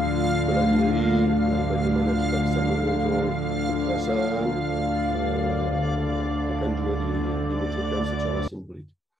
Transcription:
0.00 4.38 D2 medium
0.00 4.38 D3 medium
0.00 4.41 A3 medium
0.00 4.41 F4 medium
0.00 4.40 D5 medium
0.00 4.40 F5 medium
0.00 4.44 F5 medium
4.39 8.48 D2 medium
4.39 8.48 D3 medium
4.39 8.48 D5 medium

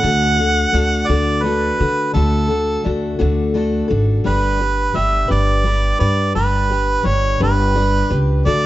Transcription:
0.00 0.64 D2 medium
0.00 0.38 D3 medium
0.00 0.38 A3 medium
0.00 0.39 D4 medium
0.00 0.37 F#4 medium
0.00 1.09 F#5 loud
0.04 0.35 A4 medium
0.36 0.72 D4 soft
0.36 0.73 F#4 soft
0.36 0.73 A4 soft
0.72 1.04 D2 medium
0.72 1.08 A3 medium
0.72 1.08 D4 medium
0.72 1.08 F#4 medium
0.72 1.08 A4 medium
1.07 1.69 D2 medium
1.07 1.45 D3 medium
1.07 1.42 A3 medium
1.07 1.43 D4 medium
1.07 1.44 F#4 medium
1.07 1.44 A4 medium
1.07 1.44 D5 medium
1.43 1.79 A3 medium
1.43 1.79 D4 medium
1.43 1.79 F#4 medium
1.43 1.77 A4 medium
1.43 2.13 B4 medium
1.79 2.10 D3 medium
1.79 2.13 D4 soft
1.79 2.13 F#4 soft
1.79 2.14 A4 soft
2.14 2.75 D2 medium
2.14 2.49 D3 medium
2.14 2.50 A3 medium
2.14 2.50 D4 medium
2.14 2.48 F#4 medium
2.14 2.89 A4 medium
2.14 2.47 A4 medium
2.48 2.83 D4 soft
2.48 2.84 F#4 soft
2.48 2.84 A4 soft
2.83 3.15 D2 medium
2.83 3.18 A3 medium
2.83 3.18 D4 medium
2.83 3.18 F#4 medium
2.83 3.17 A4 medium
3.19 3.81 D2 medium
3.19 3.55 D3 medium
3.19 3.53 A3 medium
3.19 3.54 D4 medium
3.19 3.54 F#4 medium
3.19 3.55 A4 medium
3.54 3.90 A3 medium
3.54 3.89 D4 medium
3.54 3.89 F#4 medium
3.54 3.87 A4 medium
3.88 4.21 G#1 medium
3.88 4.24 D4 soft
3.88 4.25 F#4 soft
3.88 4.24 A4 medium
4.24 4.86 G1 medium
4.24 4.60 G3 medium
4.24 4.61 D4 medium
4.24 4.60 G4 medium
4.24 4.98 B4 medium
4.24 4.58 B4 medium
4.60 4.93 D4 soft
4.60 4.94 G4 soft
4.60 4.95 B4 soft
4.93 5.26 G1 medium
4.93 5.29 G3 medium
4.93 5.29 D4 medium
4.93 5.28 G4 medium
4.93 5.27 B4 medium
4.93 5.31 E5 medium
5.28 5.91 G1 medium
5.28 5.62 G3 medium
5.28 5.64 D4 medium
5.28 5.64 G4 medium
5.28 5.65 B4 medium
5.28 5.97 D5 medium
5.63 6.00 G3 medium
5.63 6.00 D4 medium
5.63 5.99 G4 medium
5.63 5.98 B4 medium
5.99 6.31 G2 medium
5.99 6.35 D4 soft
5.99 6.35 G4 medium
5.99 6.35 B4 medium
5.99 6.33 D5 medium
6.35 6.95 G1 medium
6.35 6.71 G3 medium
6.35 6.71 D4 medium
6.35 6.70 G4 medium
6.35 7.08 B4 medium
6.35 6.68 B4 medium
6.70 7.03 D4 soft
6.70 7.04 G4 soft
6.70 7.05 B4 medium
7.03 7.36 G1 medium
7.03 7.40 G3 medium
7.03 7.40 D4 medium
7.03 7.40 G4 medium
7.03 7.39 B4 medium
7.03 7.42 C#5 medium
7.40 8.01 G1 medium
7.40 7.74 G3 soft
7.40 7.75 D4 medium
7.40 7.76 G4 medium
7.40 7.76 B4 medium
7.40 8.17 B4 medium
7.75 8.11 G3 medium
7.75 8.11 D4 medium
7.75 8.10 G4 medium
7.75 8.09 B4 medium
8.10 8.41 C#2 medium
8.10 8.45 D4 soft
8.10 8.46 G4 soft
8.10 8.46 B4 medium
8.45 8.66 D2 medium
8.45 8.66 D3 medium
8.45 8.66 A3 medium
8.45 8.66 D4 medium
8.45 8.66 F#4 medium
8.45 8.66 A4 medium
8.45 8.66 D5 medium

